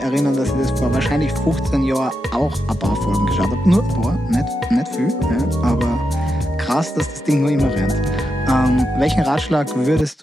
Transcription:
0.00 0.13 G#3 medium
0.00 0.13 D#4 medium
0.00 0.14 F#4 medium
0.00 0.15 B4 loud
0.00 0.17 B5 medium
0.16 0.43 G#3 medium
0.16 0.43 D#4 medium
0.16 0.44 F#4 medium
0.16 0.44 B4 medium
0.16 shaker medium
0.34 shaker soft
0.44 0.57 B1 medium
0.44 2.50 A3 medium
0.44 2.51 D#4 medium
0.44 2.52 G#4 medium
0.44 1.37 G#5 medium
0.44 kick loud
0.44 shaker soft
0.49 2.52 C#5 loud
0.63 0.92 B1 medium
0.63 shaker soft
0.76 high conga medium
0.76 shaker medium
0.92 1.35 A1 medium
0.92 high conga medium
0.92 low conga medium
0.92 shaker soft
1.06 kick loud
1.06 cross-stick medium
1.06 shaker soft
1.35 1.87 B1 medium
1.35 1.68 A5 medium
1.35 shaker medium
1.51 high conga medium
1.51 shaker soft
1.65 2.25 C#6 loud
1.65 kick loud
1.65 shaker soft
1.95 shaker medium
2.11 cross-stick soft
2.11 shaker soft
2.24 kick loud
2.24 cross-stick medium
2.24 shaker soft
2.41 2.49 D#2 medium
2.54 2.74 F#1 medium
2.54 shaker medium
2.71 shaker soft
2.82 2.94 A1 medium
2.82 4.88 F#3 medium
2.82 4.88 B3 medium
2.82 4.89 C#4 medium
2.82 3.46 B5 loud
2.82 kick loud
2.82 shaker soft
2.86 4.90 A4 medium
3.00 3.32 A1 medium
3.00 shaker soft
3.14 shaker medium
3.30 3.73 F#1 medium
3.30 high conga medium
3.30 low conga medium
3.30 shaker soft
3.43 4.04 A5 loud
3.43 kick medium
3.43 cross-stick medium
3.43 shaker soft
3.73 4.25 A1 loud
3.73 shaker medium
3.89 high conga medium
3.89 shaker soft
4.03 4.34 G#5 medium
4.03 kick medium
4.03 shaker soft
4.32 4.43 A1 medium
4.32 4.92 F#5 medium
4.32 shaker medium
4.50 shaker soft
4.62 kick loud
4.62 cross-stick loud
4.62 shaker soft
4.91 5.18 F#3 medium
4.91 5.18 B3 medium
4.91 5.19 C#4 medium
4.91 5.19 A4 medium
4.91 shaker medium
5.09 shaker soft
5.19 5.32 D#2 loud
5.19 7.25 G3 medium
5.19 7.26 C#4 medium
5.19 7.27 D#4 medium
5.19 5.29 A#5 loud
5.19 kick loud
5.19 shaker soft
5.23 7.27 A#4 loud
5.38 5.68 D#2 medium
5.38 shaker soft
5.52 5.74 C#6 loud
5.52 shaker medium
5.67 6.11 C#2 medium
5.67 high conga medium
5.67 low conga medium
5.67 shaker soft
5.76 5.84 C6 medium
5.81 6.14 A#5 medium
5.81 kick medium
5.81 cross-stick medium
5.81 shaker soft
6.11 6.62 D#2 medium
6.11 6.41 G5 medium
6.11 shaker medium
6.26 high conga medium
6.26 shaker soft
6.40 7.26 D#5 medium
6.40 kick medium
6.40 shaker soft
6.71 shaker medium
6.87 cross-stick soft
6.87 shaker soft
7.00 kick medium
7.00 cross-stick loud
7.00 shaker soft
7.28 7.56 G3 medium
7.28 7.56 C#4 medium
7.28 7.56 D#4 medium
7.28 7.56 A#4 medium
7.28 shaker medium
7.47 shaker soft
7.57 7.70 G#1 medium
7.57 9.63 G#3 medium
7.57 9.64 D#4 medium
7.57 9.64 F#4 medium
7.57 7.91 D#5 medium
7.57 kick loud
7.57 shaker soft
7.61 9.65 B4 medium
7.76 8.05 G#1 medium
7.76 shaker soft
7.90 8.80 G#5 loud
7.90 shaker medium
8.05 8.48 F#1 medium
8.05 high conga medium
8.05 low conga medium
8.05 shaker soft
8.19 kick medium
8.19 cross-stick medium
8.19 shaker soft
8.48 9.00 G#1 loud
8.48 shaker medium
8.65 high conga medium
8.65 shaker soft
8.78 9.38 F#5 medium
8.78 kick medium
8.78 shaker soft
9.07 9.18 G#1 medium
9.07 shaker medium
9.25 shaker soft
9.38 kick loud
9.38 cross-stick loud
9.38 shaker soft
9.66 9.93 G#3 medium
9.66 9.94 D#4 medium
9.66 9.94 F#4 medium
9.66 9.94 B4 medium
9.66 shaker medium
9.84 shaker soft
9.94 10.01 B1 loud
9.94 10.01 G#3 medium
9.94 10.01 A3 medium
9.94 10.01 D#4 medium
9.94 10.01 F#5 medium
9.94 kick loud
9.94 shaker soft

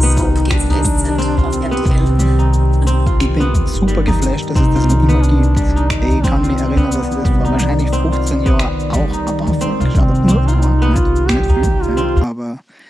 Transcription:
0.00 1.78 C2 medium
0.00 12.24 D#3 medium
0.00 1.24 B3 loud
0.00 0.44 D#4 medium
0.00 0.50 D#4 loud
0.00 1.21 F4 medium
0.00 4.56 G4 medium
0.00 cabasa soft
0.17 kick loud
0.17 cabasa medium
0.37 cabasa soft
0.51 2.18 G3 medium
0.51 1.48 D4 loud
0.51 finger snap medium
0.51 kick medium
0.51 cabasa soft
0.70 2.33 D#4 medium
0.70 udu medium
0.70 cabasa soft
0.84 kick loud
0.84 mid tom medium
0.84 cabasa medium
1.05 cabasa soft
1.18 1.77 C4 loud
1.18 cabasa soft
1.38 2.89 F4 medium
1.38 udu medium
1.38 cabasa soft
1.52 1.83 C4 medium
1.52 cabasa medium
1.71 2.93 B3 medium
1.71 cabasa soft
1.86 3.63 C2 medium
1.86 2.83 C4 medium
1.86 kick loud
1.86 cabasa soft
2.06 cabasa soft
2.19 3.86 G3 medium
2.19 mid tom medium
2.19 cabasa medium
2.39 4.01 D#4 medium
2.39 cabasa soft
2.53 cabasa soft
2.73 cabasa soft
2.87 3.46 C4 medium
2.87 cabasa medium
3.06 4.58 F4 medium
3.06 kick loud
3.06 cabasa soft
3.20 finger snap medium
3.20 cabasa soft
3.40 4.62 B3 loud
3.40 cabasa soft
3.54 kick medium
3.54 mid tom medium
3.54 udu medium
3.54 cabasa medium
3.74 4.30 G1 medium
3.74 cabasa soft
3.88 5.55 G3 medium
3.88 cabasa soft
4.07 5.70 D#4 medium
4.07 mid tom medium
4.07 udu medium
4.07 cabasa soft
4.22 cabasa medium
4.42 cabasa soft
4.55 7.17 C2 medium
4.55 5.15 C4 loud
4.55 5.24 D#4 loud
4.55 9.94 D5 medium
4.55 kick loud
4.55 cabasa soft
4.75 6.27 F4 medium
4.75 cabasa soft
4.89 mid tom medium
4.89 cabasa medium
5.09 6.30 B3 loud
5.09 cabasa soft
5.23 5.91 D4 loud
5.23 cabasa soft
5.43 cabasa soft
5.56 7.24 G3 medium
5.56 kick loud
5.56 cabasa medium
5.76 7.38 D#4 medium
5.76 cabasa soft
5.90 6.26 D#4 loud
5.90 finger snap medium
5.90 kick medium
5.90 cabasa soft
6.10 udu loud
6.10 cabasa soft
6.24 6.83 C4 loud
6.24 6.93 C4 medium
6.24 kick loud
6.24 mid tom medium
6.24 cabasa medium
6.43 7.95 F4 medium
6.43 cabasa soft
6.58 cabasa soft
6.76 7.99 B3 medium
6.76 udu loud
6.76 cabasa soft
6.91 7.92 B3 medium
6.91 cabasa medium
7.11 cabasa soft
7.25 9.61 C2 medium
7.25 8.92 G3 medium
7.25 kick loud
7.25 cabasa soft
7.45 9.07 D#4 medium
7.45 cabasa soft
7.59 mid tom medium
7.59 cabasa medium
7.79 cabasa soft
7.93 8.52 C4 loud
7.93 cabasa soft
8.12 9.64 F4 medium
8.12 cabasa soft
8.27 cabasa medium
8.46 9.67 B3 loud
8.46 kick loud
8.46 cabasa soft
8.59 finger snap medium
8.59 cabasa soft
8.80 cabasa soft
8.93 11.27 G3 medium
8.93 kick medium
8.93 mid tom medium
8.93 udu medium
8.93 cabasa medium
9.13 10.75 D#4 medium
9.13 cabasa soft
9.27 cabasa soft
9.47 mid tom medium
9.47 udu medium
9.47 cabasa soft
9.61 9.74 G1 medium
9.61 10.28 C4 medium
9.61 cabasa medium
9.80 9.90 C2 medium
9.80 10.47 F4 medium
9.80 cabasa soft
9.95 12.24 C2 medium
9.95 10.49 C4 loud
9.95 12.24 G4 medium
9.95 kick loud
9.95 cabasa soft
10.15 cabasa soft
10.28 10.88 C4 medium
10.28 mid tom medium
10.28 cabasa medium
10.48 10.55 D#4 loud
10.48 11.99 F4 medium
10.48 cabasa soft
10.54 10.61 F4 medium
10.59 10.97 D#4 loud
10.59 cabasa soft
10.82 12.03 B3 loud
10.82 cabasa soft
10.95 11.30 F4 loud
10.95 kick loud
10.95 cabasa medium
11.16 cabasa soft
11.28 12.24 G3 medium
11.28 11.84 G4 loud
11.28 finger snap medium
11.28 kick medium
11.28 cabasa soft
11.49 12.24 D#4 medium
11.49 udu medium
11.49 cabasa soft
11.63 kick loud
11.63 mid tom medium
11.63 cabasa medium
11.82 12.24 F4 loud
11.82 cabasa soft
11.97 12.24 C4 loud
11.97 cabasa soft
12.16 12.24 F4 medium
12.16 udu medium
12.16 cabasa soft

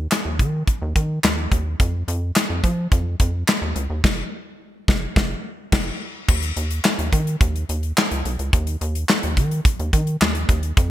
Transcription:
0.11 snare loud
0.11 clap medium
0.11 closed hi-hat loud
0.25 0.41 D#2 medium
0.39 0.63 D#3 loud
0.39 kick medium
0.39 closed hi-hat medium
0.67 kick loud
0.67 closed hi-hat medium
0.82 0.94 D#2 loud
0.96 1.19 D#3 medium
0.96 kick loud
0.96 closed hi-hat medium
1.23 1.48 D#2 medium
1.23 snare loud
1.23 clap medium
1.23 closed hi-hat medium
1.51 1.75 D#2 loud
1.51 kick medium
1.51 closed hi-hat medium
1.80 2.04 F2 loud
1.80 kick loud
1.80 closed hi-hat medium
2.08 2.32 F2 loud
2.08 closed hi-hat medium
2.35 snare loud
2.35 clap medium
2.35 closed hi-hat loud
2.50 2.62 F2 loud
2.64 2.88 F3 medium
2.64 kick medium
2.64 closed hi-hat medium
2.92 3.16 F2 loud
2.92 kick loud
2.92 closed hi-hat medium
3.20 3.44 F2 loud
3.20 kick loud
3.20 closed hi-hat medium
3.48 snare loud
3.48 clap medium
3.48 closed hi-hat medium
3.62 3.74 D#2 medium
3.76 3.88 C#2 medium
3.76 closed hi-hat medium
3.90 4.02 D#2 loud
4.04 4.23 F1 loud
4.04 kick loud
4.04 snare loud
4.04 crash medium
4.88 5.07 F1 loud
4.88 kick loud
4.88 snare medium
5.16 5.35 F1 loud
5.16 kick loud
5.16 snare loud
5.72 5.91 F1 loud
5.72 kick loud
5.72 snare loud
5.72 crash medium
6.28 6.52 D#2 loud
6.28 kick loud
6.28 crash loud
6.42 closed hi-hat medium
6.57 6.80 D#2 loud
6.57 closed hi-hat medium
6.71 closed hi-hat medium
6.84 snare loud
6.84 clap loud
6.99 7.10 D#2 loud
6.99 closed hi-hat medium
7.13 7.36 D#3 loud
7.13 kick medium
7.13 closed hi-hat medium
7.27 closed hi-hat soft
7.41 7.64 D#2 loud
7.41 kick loud
7.41 closed hi-hat medium
7.56 closed hi-hat soft
7.69 7.93 D#2 medium
7.69 closed hi-hat medium
7.83 closed hi-hat soft
7.97 snare loud
7.97 clap loud
8.11 8.23 C#2 medium
8.11 closed hi-hat medium
8.25 8.37 B1 loud
8.25 closed hi-hat medium
8.39 8.51 C#2 medium
8.39 closed hi-hat medium
8.53 8.77 D#2 loud
8.53 kick loud
8.53 closed hi-hat medium
8.67 closed hi-hat medium
8.81 9.05 D#2 loud
8.81 closed hi-hat medium
8.95 closed hi-hat medium
9.09 snare loud
9.09 clap medium
9.23 9.39 D#2 loud
9.23 closed hi-hat medium
9.37 9.61 D#3 loud
9.37 kick medium
9.37 closed hi-hat medium
9.51 closed hi-hat soft
9.65 kick loud
9.65 closed hi-hat medium
9.79 9.91 D#2 medium
9.79 closed hi-hat soft
9.93 10.17 D#3 medium
9.93 kick medium
9.93 closed hi-hat medium
10.07 closed hi-hat soft
10.21 10.45 D#2 medium
10.21 snare loud
10.21 clap loud
10.35 closed hi-hat medium
10.49 10.73 D#2 loud
10.49 kick loud
10.49 closed hi-hat medium
10.63 closed hi-hat soft
10.77 10.90 F2 loud
10.77 kick loud
10.77 closed hi-hat medium

